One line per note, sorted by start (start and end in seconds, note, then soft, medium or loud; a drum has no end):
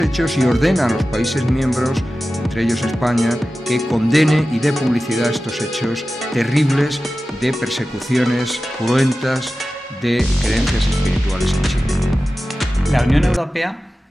0.00 9.67 F#2 medium
0.00 9.67 C#3 medium
0.00 9.67 A3 medium
0.00 2.41 F#4 medium
0.00 9.71 F#4 medium
0.00 9.71 C#5 medium
0.00 9.71 G#5 medium
0.00 kick loud
0.00 riser medium
0.27 open hi-hat loud
0.41 0.50 A3 loud
0.41 0.50 F#4 medium
0.41 0.50 E5 loud
0.41 closed hi-hat medium
0.52 0.60 A4 medium
0.52 kick loud
0.65 0.72 A4 medium
0.76 open hi-hat loud
0.89 1.04 A3 medium
0.89 1.04 F#4 medium
0.89 1.04 C#5 medium
0.89 closed hi-hat medium
1.00 kick loud
1.13 1.20 B4 medium
1.13 closed hi-hat soft
1.24 1.33 B4 medium
1.24 open hi-hat loud
1.37 closed hi-hat medium
1.48 kick loud
1.62 closed hi-hat soft
1.73 open hi-hat loud
1.86 closed hi-hat medium
1.97 kick loud
2.21 open hi-hat loud
2.34 closed hi-hat medium
2.45 9.67 G#4 medium
2.45 kick loud
2.69 open hi-hat loud
2.83 2.98 A3 medium
2.83 2.98 F#4 medium
2.83 2.98 C#5 medium
2.83 closed hi-hat medium
2.94 kick loud
3.07 closed hi-hat soft
3.18 3.32 A4 medium
3.18 open hi-hat loud
3.31 closed hi-hat medium
3.42 kick loud
3.55 closed hi-hat soft
3.66 3.75 F#4 medium
3.66 open hi-hat loud
3.79 3.86 F#4 medium
3.79 closed hi-hat medium
3.90 kick loud
4.15 4.23 F#4 medium
4.15 open hi-hat loud
4.28 4.37 A3 loud
4.28 4.37 F#4 medium
4.28 4.35 F#4 medium
4.28 4.37 E5 loud
4.28 closed hi-hat medium
4.39 kick loud
4.63 open hi-hat loud
4.76 4.91 A3 medium
4.76 4.91 F#4 medium
4.76 4.91 C#5 medium
4.76 closed hi-hat medium
4.87 kick loud
5.00 closed hi-hat medium
5.11 5.20 A4 medium
5.11 open hi-hat loud
5.24 5.32 A4 medium
5.24 closed hi-hat medium
5.35 kick loud
5.49 6.16 B4 loud
5.49 closed hi-hat medium
5.60 open hi-hat loud
5.73 closed hi-hat medium
5.84 kick loud
6.08 open hi-hat loud
6.21 6.30 A3 loud
6.21 6.30 F#4 medium
6.21 6.30 E5 loud
6.21 closed hi-hat medium
6.32 kick loud
6.56 kick loud
6.56 open hi-hat loud
6.70 6.85 A3 medium
6.70 6.85 F#4 medium
6.70 6.85 C#5 loud
6.70 closed hi-hat medium
6.81 kick loud
6.94 closed hi-hat medium
7.05 7.19 A4 medium
7.05 kick loud
7.05 open hi-hat loud
7.18 closed hi-hat medium
7.29 kick loud
7.42 closed hi-hat medium
7.53 7.62 F#4 medium
7.53 kick loud
7.53 open hi-hat loud
7.66 7.74 F#4 medium
7.66 closed hi-hat medium
7.77 kick loud
8.02 kick loud
8.02 open hi-hat loud
8.15 8.24 A3 loud
8.15 8.24 F#4 medium
8.15 8.24 E5 loud
8.15 closed hi-hat medium
8.26 8.34 A4 medium
8.26 kick loud
8.39 8.46 A4 medium
8.39 kick medium
8.50 kick loud
8.50 open hi-hat loud
8.63 8.78 A3 medium
8.63 8.78 F#4 medium
8.63 8.78 C#5 loud
8.63 kick medium
8.63 closed hi-hat medium
8.74 kick loud
8.87 8.95 B4 medium
8.87 kick medium
8.87 closed hi-hat medium
8.98 9.07 B4 medium
8.98 kick loud
8.98 open hi-hat loud
9.12 kick medium
9.12 closed hi-hat medium
9.23 kick loud
9.36 kick medium
9.36 closed hi-hat medium
9.47 kick loud
9.47 open hi-hat loud
9.60 9.69 A3 medium
9.60 9.69 F#4 medium
9.60 9.69 C#5 loud
9.60 kick medium
9.60 closed hi-hat medium
10.19 10.42 F#1 loud
10.19 13.36 C#3 medium
10.19 13.36 F#3 medium
10.19 13.36 A3 medium
10.19 kick loud
10.19 crash loud
10.19 downlifter medium
10.33 closed hi-hat soft
10.44 10.55 A1 loud
10.44 open hi-hat loud
10.57 10.66 F#1 loud
10.57 finger snap medium
10.57 closed hi-hat medium
10.68 11.14 F#1 loud
10.68 kick loud
10.68 clap loud
10.81 closed hi-hat medium
10.92 11.06 A4 medium
10.92 open hi-hat loud
11.05 closed hi-hat medium
11.16 kick loud
11.29 closed hi-hat medium
11.40 11.87 F#1 loud
11.40 11.49 F#4 medium
11.40 open hi-hat loud
11.54 11.61 F#4 medium
11.54 closed hi-hat medium
11.65 kick loud
11.65 clap loud
11.65 open hi-hat medium
11.78 closed hi-hat soft
11.89 12.24 F#1 loud
11.89 11.97 F#4 medium
11.89 open hi-hat loud
12.02 12.09 F#4 medium
12.02 closed hi-hat medium
12.13 kick loud
12.26 closed hi-hat soft
12.37 open hi-hat loud
12.50 finger snap medium
12.50 closed hi-hat medium
12.61 kick loud
12.61 clap loud
12.75 13.08 F#1 medium
12.75 closed hi-hat medium
12.86 12.94 A4 medium
12.86 open hi-hat loud
12.99 13.06 A4 medium
12.99 kick medium
12.99 closed hi-hat medium
13.10 13.21 E1 loud
13.10 kick loud
13.23 13.36 A1 loud
13.23 13.36 B4 loud
13.23 closed hi-hat medium